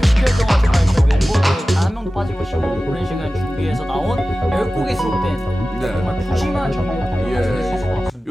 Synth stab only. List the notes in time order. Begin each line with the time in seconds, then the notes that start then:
1.34 F#3 C#4 C#5
2.63 F#3 C#4 C#5
4.52 F#3 C#4 C#5
5.12 F#3 C#4 C#5
6.41 F#3 C#4 C#5